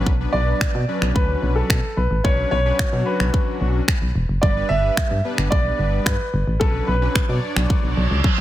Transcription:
Already playing: F#3 C#4 D4 B4
0.06 B1, kick
0.20 F#3 B3 D4 B4
0.33 B1 D5
0.61 B2, finger snap, kick
0.75 B2
0.88 F#3 C#4 D4 B4
1.02 B1, finger snap
1.15 D2 B4, kick
1.43 B1
1.56 A4
1.70 B2, finger snap, kick
1.97 B1 B4
2.11 A1
2.24 B1 F#3 C#4 D4 B4 C#5, kick
2.51 B1 C#5
2.65 F#3 C#4 D4 B4
2.79 B2, finger snap, kick
2.93 B2 F#3 C#4 D4 F#4
3.06 B4
3.20 B1, finger snap
3.34 kick
3.61 B1
3.88 finger snap, kick
4.02 B1
4.15 E1
4.29 F#1
4.42 G1 G3 B3 D4 B4 D5, kick
4.56 G3 B3 D4 B4
4.69 G1 E5
4.97 G2, finger snap, kick
5.11 G2
5.24 G3 B3 D4 B4
5.38 G1, finger snap
5.50 B1 D5, kick
5.79 G1
6.05 G2 B4, finger snap, kick
6.34 G1
6.47 A1
6.60 B1 F#3 C#4 D4 A4 B4, kick
6.87 B1 B4
7.02 F#3 C#4 D4 B4
7.15 B2, finger snap, kick
7.29 B2 F#3 D4 C#5 D5
7.56 B1, finger snap
7.70 kick, reverse cymbal
7.84 B1
7.97 B1
8.11 C#2
8.24 kick, high tom

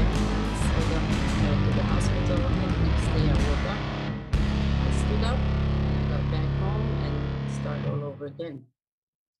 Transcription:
Already playing: G#1 G#2 D#3
0.00 G#3
0.13 snare, crash
0.45 crash
0.61 C#1 C#2 G#2
0.76 G1 G2 D3, snare
0.92 G#1 G#2 D#3
1.08 C#1 C#2 G#2 C#3, snare
1.27 snare
1.40 G1 G2 D3 G3, high tom
1.72 C#1 C#2 G#2, high tom
1.88 G1 G2 D3 G3, mid tom
2.04 mid tom
2.36 G#1 G#2 D#3, mid tom
2.52 B1 B2 F#3, mid tom
2.69 A1 A2 E3, mid tom
2.85 C#1 C#2 G#2
3.01 D1 D2 A2, floor tom
3.18 G1 G2 D3, floor tom
3.34 C#1 C#2 G#2 C#3, kick
3.39 snare
4.33 C#1 C#2 G#2, kick, crash
4.37 C#3

